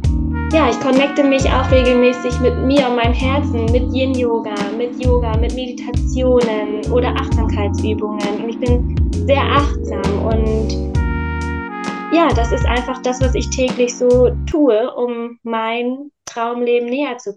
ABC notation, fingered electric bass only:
X:1
M:4/4
L:1/16
Q:"Swing 16ths" 1/4=66
K:Ebm
V:1 name="Fingered electric bass" clef=bass
E,,3 z3 F,,2 z2 E,,2 z2 F,,2- | F,,3 z3 E,,2 z2 D,,2 z2 E,,2 | F,,3 z3 E,,2 F,,2 E,,2 =E,, =D,, _D,,2 | E,,3 z3 D,,2 z2 D,,2 z2 D,,2 |]